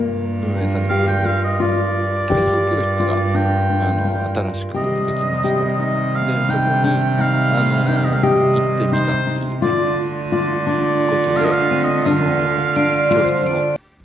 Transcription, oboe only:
0.89 1.06 F5 loud
1.08 1.27 G5 loud
1.25 1.43 F5 medium
1.44 1.60 D#5 medium
1.61 3.37 D5 loud
3.36 4.40 G5 medium
4.76 5.76 D#5 loud
5.81 6.17 D#5 loud
6.16 6.51 F5 loud
6.50 6.84 G5 loud
6.85 7.22 G5 medium
7.21 7.88 F5 loud
7.87 7.98 G5 medium
7.96 8.06 F5 medium
8.05 8.15 D#5 medium
8.13 8.25 F5 medium
8.24 8.92 D#5 medium
8.93 9.41 C5 loud
9.62 10.02 D5 loud
10.32 10.64 D5 medium
10.68 11.38 D5 loud
11.37 11.46 F5 loud
11.45 11.54 D#5 loud
11.52 11.86 F5 loud
11.84 12.08 D#5 medium
12.07 13.76 F5 loud

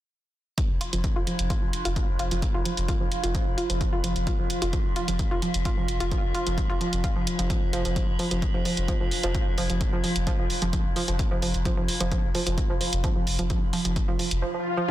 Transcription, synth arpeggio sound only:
0.58 0.69 F3 medium
0.81 0.85 F4 loud
0.93 1.03 F3 medium
1.16 1.20 F4 loud
1.27 1.38 F3 medium
1.50 1.55 F4 loud
1.62 1.73 F3 medium
1.85 1.89 F4 loud
1.96 2.08 F3 medium
2.19 2.24 F4 loud
2.31 2.42 F3 medium
2.54 2.59 F4 loud
2.66 2.77 F3 medium
2.89 2.93 F4 loud
3.00 3.11 F3 medium
3.24 3.28 F4 loud
3.35 3.46 F3 medium
3.58 3.62 F4 loud
3.70 3.80 F3 medium
3.93 3.97 F4 loud
4.04 4.15 F3 medium
4.27 4.32 F4 loud
4.39 4.50 F3 medium
4.62 4.66 F4 loud
4.73 4.85 F3 medium
4.96 5.01 F4 loud
5.08 5.19 F3 medium
5.31 5.36 F4 loud
5.42 5.54 F3 medium
5.65 5.70 F4 loud
5.77 5.88 F3 medium
6.00 6.05 F4 loud
6.12 6.23 F3 medium
6.35 6.39 F4 loud
6.47 6.57 F3 medium
6.70 6.74 F4 loud
6.81 6.92 F3 medium
7.04 7.08 F4 loud
7.16 7.26 F3 medium
7.39 7.46 F3 medium
7.50 7.55 F3 medium
7.73 7.81 F3 loud
7.85 7.89 F3 medium
7.96 8.08 F3 medium
8.19 8.24 F3 loud
8.31 8.42 F3 medium
8.54 8.59 F3 loud
8.65 8.77 F3 medium
8.89 8.93 F3 medium
9.01 9.11 F3 medium
9.24 9.28 F3 loud
9.35 9.46 F3 medium
9.58 9.62 F3 loud
9.70 9.80 F3 medium
9.93 9.97 F3 loud
10.04 10.15 F3 medium
10.27 10.32 F3 loud
10.39 10.50 F3 medium
10.62 10.66 F3 loud
10.73 10.85 F3 medium
10.96 11.01 F3 loud
11.08 11.19 F3 medium
11.31 11.35 F3 loud
11.42 11.54 F3 medium
11.65 11.70 F3 loud
11.77 11.88 F3 medium
12.00 12.05 F3 loud
12.12 12.23 F3 medium
12.35 12.39 F3 loud
12.47 12.57 F3 medium
12.70 12.74 F3 loud
12.81 12.92 F3 medium
13.04 13.09 F3 loud
13.16 13.26 F3 medium
13.39 13.43 F3 loud
13.50 13.61 F3 medium
13.73 13.78 F3 loud
13.85 13.96 F3 medium
14.08 14.12 F3 loud
14.19 14.31 F3 medium
14.42 14.47 F3 loud
14.54 14.65 F3 medium
14.77 14.82 F3 loud

